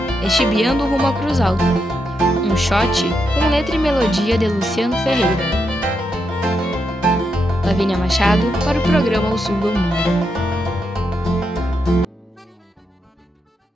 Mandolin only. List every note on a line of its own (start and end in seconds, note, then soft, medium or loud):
0.38 0.48 A#3 medium
0.38 0.48 F4 medium
0.38 0.48 D5 medium
0.38 0.48 A#5 medium
0.98 1.08 A#3 medium
0.98 1.09 F4 medium
0.98 1.09 D5 loud
0.98 1.09 A#5 loud
1.59 1.69 C4 medium
1.59 1.69 F4 medium
1.59 1.69 C5 loud
1.59 1.69 A5 loud
2.19 2.29 C4 medium
2.19 2.29 F4 medium
2.19 2.30 C5 medium
2.19 2.30 A5 loud
2.79 2.89 C4 medium
2.79 2.90 F4 medium
2.79 2.90 C5 medium
2.79 2.90 A5 medium
3.40 3.50 C4 medium
3.40 3.50 F4 medium
3.40 3.50 C5 medium
3.40 3.50 A5 loud
4.00 4.10 A#3 medium
4.00 4.11 F4 medium
4.00 4.11 D5 medium
4.00 4.11 A#5 loud
4.61 4.71 A#3 medium
4.61 4.71 F4 medium
4.61 4.71 D5 medium
4.61 4.71 A#5 medium
5.21 5.31 C4 medium
5.21 5.31 E4 medium
5.21 5.32 C5 medium
5.21 5.32 G5 loud
5.82 5.92 C4 medium
5.82 5.92 E4 loud
5.82 5.92 C5 medium
5.82 5.92 G5 loud
6.42 6.52 C4 medium
6.42 6.52 F4 medium
6.42 6.52 C5 loud
6.42 6.53 A5 loud
7.02 7.12 C4 medium
7.02 7.13 F4 medium
7.02 7.13 C5 loud
7.02 7.13 A5 loud